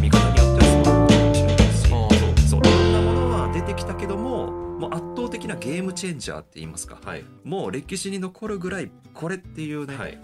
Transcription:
0.12 fingered electric bass A#1, upright piano F5 D6, snare, closed hi-hat
0.37 fingered electric bass C2, upright piano F4 D5, kick, closed hi-hat
0.60 fingered electric bass D2, upright piano D3 D4 F#4 A4 D5, kick, snare, closed hi-hat
0.84 fingered electric bass A1, upright piano D4 F#4 A4 D5, closed hi-hat
1.09 fingered electric bass A1, snare, closed hi-hat
1.34 fingered electric bass F#1, closed hi-hat
1.47 snare
1.58 fingered electric bass A1, kick, snare, closed hi-hat
1.84 fingered electric bass F#1, kick, closed hi-hat
2.10 fingered electric bass E1, snare, closed hi-hat
2.37 fingered electric bass D2, kick, closed hi-hat
2.61 fingered electric bass F1, upright piano F2 C4 F4, crash
2.65 upright piano A4 C5, snare

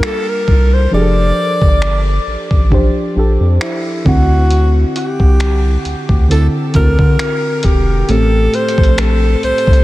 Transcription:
Already playing: synth keys G3 D4 F4 A4 A#4
0.03 alto saxophone A4, finger snap
0.29 alto saxophone A#4
0.48 analog synth bass C2, kick
0.74 alto saxophone C5
0.91 analog synth bass F1, synth keys F3 D4 G4 G#4, alto saxophone D5
1.01 synth keys A4
1.62 analog synth bass G1, kick
1.82 finger snap
2.27 analog synth bass A1
2.51 analog synth bass A1, kick
2.70 synth keys F3 D4 G4 C5, kick
3.15 analog synth bass A#1, synth keys F3 D4 G4 A4
3.41 analog synth bass F2
3.61 alto saxophone E4, finger snap
4.05 analog synth bass D2, synth keys D3 C4 E4 F#5, alto saxophone F#4, kick
4.51 closed hi-hat
4.96 alto saxophone G4, closed hi-hat
5.20 analog synth bass C2, kick
5.40 finger snap, closed hi-hat
5.85 analog synth bass D2, closed hi-hat
6.09 analog synth bass D2, kick
6.29 synth keys D3 C4 E4 A4, alto saxophone A4, closed hi-hat
6.74 analog synth bass D2, synth keys D3 C4 E4 F#4, alto saxophone A#4, kick, closed hi-hat
6.99 analog synth bass D3, kick
7.19 finger snap, closed hi-hat
7.63 analog synth bass E1, alto saxophone G4, kick, closed hi-hat
8.08 analog synth bass A1, synth keys A2 A3 C4 G4, alto saxophone A4, closed hi-hat
8.54 alto saxophone C5, closed hi-hat
8.69 closed hi-hat
8.78 analog synth bass A#1, kick
8.83 closed hi-hat
8.98 alto saxophone A4, finger snap, closed hi-hat
9.43 analog synth bass C2, alto saxophone C5, closed hi-hat
9.58 closed hi-hat
9.67 analog synth bass C2, kick
9.73 closed hi-hat

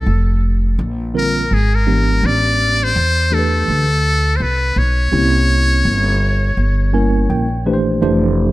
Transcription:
Already playing: muted trumpet A4
0.06 upright bass F1
0.79 upright bass A#1
1.14 tine electric piano D3 G3 C4 F4 A#4, muted trumpet A#4
1.51 upright bass G#1, muted trumpet G#4
1.75 muted trumpet A#4
1.86 tine electric piano E3 G#3 B3 D4 G4
2.23 upright bass A1, muted trumpet D5
2.84 muted trumpet C5
2.96 upright bass E2
3.31 tine electric piano E3 A3 D4 G4 A4, muted trumpet A4
3.39 tine electric piano B4
3.68 upright bass D2
4.36 upright bass C2, muted trumpet C5
4.42 muted trumpet B4
4.76 upright bass B1, muted trumpet C#5
5.12 upright bass C2, tine electric piano A#3 C4 C#4 E4 G4
5.85 upright bass G1
6.57 upright bass G1
6.93 tine electric piano G3 A#3 C#4 E4 A#4 G#5
7.30 upright bass A#1, tine electric piano G5
7.66 tine electric piano E3 A3 D4 G4 B4 C5
7.73 tine electric piano C5
8.01 upright bass F1, tine electric piano E3 A3 D4 G4 C5

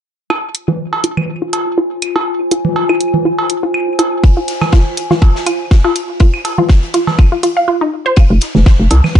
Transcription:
0.30 ambient pad F4, synth arpeggio sound F4, cowbell, claves
0.35 ambient pad C5
0.55 closed hi-hat
0.68 synth arpeggio sound F4, low conga
0.93 ambient pad G#5, cowbell
1.04 synth arpeggio sound F4, closed hi-hat
1.17 low conga, claves
1.42 synth arpeggio sound F4
1.53 closed hi-hat, cowbell
1.78 synth arpeggio sound F4
2.02 closed hi-hat, claves
2.16 synth arpeggio sound F4, cowbell
2.51 synth arpeggio sound F4, closed hi-hat
2.65 low conga
2.76 cowbell
2.89 synth arpeggio sound F4, claves
3.01 closed hi-hat
3.14 low conga
3.25 synth arpeggio sound F4
3.39 cowbell
3.50 closed hi-hat
3.63 synth arpeggio sound F4
3.74 claves
3.99 synth arpeggio sound F4, closed hi-hat, cowbell
4.24 kick, closed hi-hat
4.37 synth arpeggio sound F4
4.48 snare, closed hi-hat
4.61 snare, cowbell, low conga, claves
4.72 synth arpeggio sound F4, kick, snare, closed hi-hat
4.97 closed hi-hat
5.10 synth arpeggio sound F4, snare, low conga
5.22 kick, closed hi-hat, cowbell
5.35 snare
5.46 synth arpeggio sound F4, closed hi-hat, claves
5.71 kick, snare, closed hi-hat
5.84 synth arpeggio sound F4, cowbell
5.95 closed hi-hat
6.20 synth arpeggio sound F4, kick, closed hi-hat
6.34 claves
6.45 closed hi-hat, cowbell
6.58 synth arpeggio sound F4, low conga
6.69 kick, snare, closed hi-hat
6.83 closed hi-hat
6.93 synth arpeggio sound F4, snare, closed hi-hat
7.07 snare, cowbell, low conga
7.19 kick, closed hi-hat, claves
7.32 synth arpeggio sound F4
7.43 synth arpeggio sound F4, closed hi-hat
7.57 synth arpeggio sound F5
7.68 synth arpeggio sound F4
7.81 synth arpeggio sound D#4
8.06 synth arpeggio sound C5
8.16 kick, closed hi-hat, claves
8.30 fm bass F1
8.41 snare, closed hi-hat
8.55 fm bass F1, snare, low conga
8.66 kick, snare, closed hi-hat
8.80 fm bass F1
8.90 fm bass C2, closed hi-hat, cowbell
9.04 snare, low conga, claves
9.15 kick, closed hi-hat

